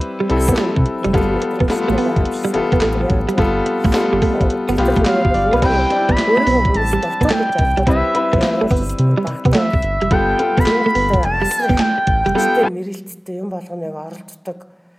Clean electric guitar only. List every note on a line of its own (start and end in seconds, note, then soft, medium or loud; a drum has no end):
0.20 0.26 G3 medium
0.30 muted clean electric guitar stroke soft
0.48 0.54 B3 medium
0.58 0.69 A3 medium
0.76 muted clean electric guitar stroke soft
1.04 1.10 G3 medium
1.14 1.26 G3 medium
1.42 muted clean electric guitar stroke soft
1.60 1.66 B3 medium
1.70 muted clean electric guitar stroke soft
1.88 1.94 A3 medium
1.98 2.10 B3 medium
2.45 2.51 G3 medium
2.54 muted clean electric guitar stroke soft
2.73 2.79 B3 medium
2.82 2.94 A3 medium
3.01 muted clean electric guitar stroke soft
3.29 3.35 G3 medium
3.38 3.50 G3 medium
3.66 muted clean electric guitar stroke soft
3.85 3.91 A3 medium
3.94 muted clean electric guitar stroke soft
4.13 4.19 G3 medium
4.22 4.34 A3 medium
4.69 4.75 B3 medium
4.79 muted clean electric guitar stroke soft
4.97 5.03 A3 medium
5.06 5.18 G3 medium
5.25 muted clean electric guitar stroke soft
5.53 5.59 B3 medium
5.62 5.74 C4 medium
5.91 muted clean electric guitar stroke soft
6.09 6.15 B3 medium
6.18 muted clean electric guitar stroke soft
6.37 6.43 A3 medium
6.47 6.58 B3 medium
6.93 6.99 G3 medium
7.03 muted clean electric guitar stroke soft
7.21 7.27 B3 medium
7.31 7.42 A3 medium
7.49 muted clean electric guitar stroke soft
7.77 7.83 G3 medium
7.87 7.98 C4 medium
8.15 muted clean electric guitar stroke soft
8.33 8.39 B3 medium
8.43 muted clean electric guitar stroke soft
8.61 8.67 A3 medium
8.71 8.82 B3 medium
9.17 9.23 G3 medium
9.27 muted clean electric guitar stroke soft
9.45 9.51 B3 medium
9.55 9.67 A3 medium
9.74 muted clean electric guitar stroke soft
10.02 10.08 G3 medium
10.11 10.23 G3 medium
10.40 muted clean electric guitar stroke soft
10.58 10.64 B3 medium
10.67 muted clean electric guitar stroke soft
10.86 10.92 A3 medium
10.95 11.07 B3 medium
11.42 11.48 G3 medium
11.51 muted clean electric guitar stroke soft
11.70 11.76 B3 medium
11.79 11.91 A3 medium
11.98 muted clean electric guitar stroke soft
12.26 12.32 G3 medium
12.35 12.47 G3 medium
12.63 muted clean electric guitar stroke soft